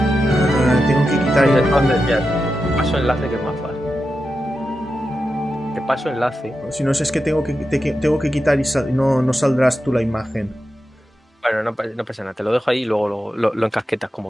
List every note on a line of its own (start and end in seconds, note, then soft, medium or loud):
0.00 0.29 C#2 medium
0.00 0.32 C#3 medium
0.00 0.31 G3 loud
0.00 0.32 G3 medium
0.00 0.31 A3 medium
0.00 0.32 C#4 medium
0.00 0.20 E4 medium
0.00 0.31 G4 medium
0.00 0.32 G4 medium
0.00 0.10 A4 medium
0.00 0.33 E5 medium
0.00 0.30 G5 medium
0.00 0.30 G5 loud
0.00 0.87 A5 medium
0.11 0.58 A4 medium
0.21 0.32 E4 medium
0.29 1.46 D2 loud
0.29 1.47 D3 loud
0.29 0.84 D3 medium
0.29 0.50 F#3 loud
0.29 0.69 D4 medium
0.29 0.69 F#4 medium
0.29 0.50 F#5 loud
0.29 0.49 F#5 loud
0.29 0.38 F#5 loud
0.40 1.47 F#3 medium
0.49 0.69 B3 loud
0.49 1.73 D4 medium
0.49 0.57 B5 medium
0.49 0.70 B5 loud
0.49 0.58 B5 loud
0.59 1.34 A4 medium
0.69 1.08 A3 medium
0.69 1.07 D4 medium
0.69 1.25 F#4 medium
0.69 1.07 F#4 medium
0.69 1.06 A5 medium
0.69 1.09 A5 loud
0.69 1.07 A5 medium
0.89 1.06 A5 medium
0.98 1.47 F#5 medium
1.06 1.26 F#3 loud
1.06 1.45 D4 medium
1.06 1.45 F#4 medium
1.06 1.14 F#5 loud
1.06 1.26 F#5 loud
1.06 1.47 A5 medium
1.17 2.25 D5 medium
1.26 1.45 E3 loud
1.26 1.47 F#4 medium
1.26 1.45 E5 loud
1.26 1.34 E5 loud
1.26 1.48 E5 loud
1.36 1.47 A4 medium
1.45 1.84 B1 loud
1.45 1.86 B2 loud
1.45 1.65 D3 loud
1.45 1.84 D4 medium
1.45 1.84 G4 medium
1.45 1.64 D5 loud
1.45 1.54 D5 loud
1.45 1.67 D5 loud
1.54 1.86 B3 medium
1.64 2.02 G3 medium
1.64 1.85 G3 loud
1.64 1.84 G5 loud
1.64 1.73 G5 loud
1.64 1.86 G5 loud
1.74 2.12 D4 medium
1.83 2.23 A#1 medium
1.83 2.25 A#2 medium
1.83 2.23 F#3 loud
1.83 2.23 D4 medium
1.83 2.23 G4 medium
1.83 2.22 F#5 loud
1.83 2.24 F#5 loud
1.83 2.26 F#5 loud
1.94 2.25 A#3 medium
2.03 2.65 G3 medium
2.13 2.25 D4 medium
2.22 2.63 A1 medium
2.22 2.65 A2 medium
2.22 2.62 E3 medium
2.22 2.63 C#4 medium
2.22 2.63 G4 medium
2.22 2.61 E5 medium
2.22 2.62 E5 loud
2.33 2.65 E3 medium
2.43 2.72 A3 medium
2.53 2.65 C#4 medium
2.62 3.63 D2 medium
2.62 3.19 D3 loud
2.62 3.82 D3 medium
2.62 3.03 E3 loud
2.62 3.03 D4 medium
2.62 3.02 F#4 medium
2.62 3.02 E5 loud
2.62 3.02 E5 medium
2.62 3.04 E5 loud
2.73 3.85 A3 medium
2.83 4.44 D4 medium
2.93 3.72 F#4 medium
3.02 3.62 D3 medium
3.02 3.22 F#4 medium
3.02 3.62 A4 medium
3.02 3.62 D5 medium
3.02 3.63 D5 medium
3.13 3.52 D5 medium
3.23 3.44 B4 medium
3.23 3.42 F#5 medium
3.34 3.85 A5 medium
3.44 3.84 A4 medium
3.44 3.85 F#5 medium
3.54 5.10 D5 medium
3.63 3.85 A4 medium
3.73 3.85 F#4 medium
3.83 4.22 D2 soft
3.83 6.22 D2 medium
3.83 5.07 D3 medium
3.83 5.05 A#3 medium
3.83 5.04 D4 soft
3.83 5.04 G4 soft
3.83 4.05 D5 medium
4.03 4.86 A#3 soft
4.03 4.26 A5 medium
4.25 4.65 G4 soft
4.25 4.58 G5 medium
4.45 5.10 D4 soft
4.56 4.86 A#5 medium
4.66 6.52 G4 soft
4.87 5.10 A#3 soft
4.87 5.09 A5 medium
5.07 6.49 D3 soft
5.07 6.21 A3 soft
5.07 6.22 C#4 soft
5.07 6.21 A4 soft
5.07 5.29 G5 medium
5.29 6.24 A3 soft
5.29 5.53 G5 medium
5.51 5.98 E4 soft
5.51 5.75 A5 medium
5.74 6.52 C#4 soft
5.74 6.00 G5 medium
5.98 6.52 E4 soft
5.98 6.24 F#5 medium
6.24 6.56 A3 soft
6.24 6.50 E5 soft
6.50 10.15 D2 soft
6.50 10.16 D2 soft
6.50 10.85 D3 soft
6.50 10.16 A3 soft
6.50 10.15 D4 soft
6.50 10.15 F#4 soft
6.50 10.15 D5 soft
6.57 10.89 A3 soft
6.65 10.92 D4 soft
6.72 10.96 F#4 soft
6.79 10.99 D5 soft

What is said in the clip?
Ah, tengo que quitar. Pues y- entonces, mira, te paso enlace que es más fácil. Te, te paso enlace. Si no, es que tengo que, te- que- tengo que quitar y sal- no, no saldrás tú la imagen. Bueno, no pasa nada, te lo dejo ahí y luego lo, lo- lo encasquetas como